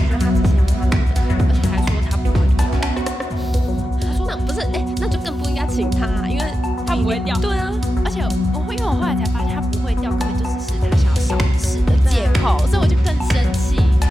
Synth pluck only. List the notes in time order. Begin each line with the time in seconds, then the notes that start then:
0.11 B3
0.21 F#3
0.58 F#3
1.16 B3
1.30 F#3
1.64 F#3
2.25 B3
2.35 F#3
2.59 B3
2.73 C#4
2.83 C#4
2.97 F#4
3.54 B3
3.68 F#3
4.02 F#3
4.63 B3
4.73 F#3
5.11 F#3
5.68 B3
5.82 F#3
6.16 F#3
6.78 B3
6.87 F#3
7.25 F#3
7.83 B3
7.97 F#3
8.30 F#3
8.92 B3
9.02 F#3
9.39 F#3
9.97 B3
10.11 F#3
10.21 B3
10.45 B3
10.82 F#3
11.16 B3
11.30 F#3
11.64 F#3
12.25 B3
12.35 F#3
12.73 F#3
13.30 B3
13.44 F#3
13.78 F#3